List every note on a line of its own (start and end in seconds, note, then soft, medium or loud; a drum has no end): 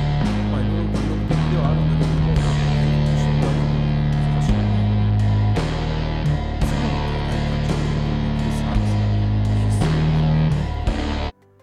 0.00 0.20 D1 loud
0.00 0.22 D2 medium
0.23 1.27 G#1 medium
0.23 1.29 G#2 loud
0.23 snare medium
0.94 snare medium
1.29 2.33 D#1 loud
1.29 2.35 D#2 loud
1.29 snare medium
1.65 mid tom medium
2.01 snare loud
2.18 floor tom medium
2.36 4.46 D1 medium
2.36 4.48 D2 medium
2.36 kick loud
2.36 crash loud
3.06 crash medium
3.42 snare loud
3.42 crash medium
4.12 crash medium
4.48 5.52 G#1 medium
4.48 5.54 G#2 loud
4.48 kick loud
4.48 crash medium
5.19 crash medium
5.55 6.22 D#1 loud
5.55 6.24 D#2 loud
5.55 snare loud
5.55 crash medium
6.25 6.60 D1 medium
6.25 6.55 D2 medium
6.25 crash medium
6.61 8.71 D1 loud
6.61 8.73 D2 loud
6.61 kick loud
6.61 crash medium
7.32 crash medium
7.69 snare loud
7.69 crash medium
8.39 crash medium
8.75 9.77 G#1 loud
8.75 9.80 G#2 loud
8.75 kick medium
8.75 crash medium
9.45 crash medium
9.80 10.47 D#1 medium
9.80 10.49 D#2 loud
9.80 snare loud
9.80 crash medium
10.50 10.84 D1 medium
10.50 10.79 D2 medium
10.50 crash medium
10.87 11.32 D1 loud
10.87 11.32 D2 loud
10.87 kick loud
10.87 crash medium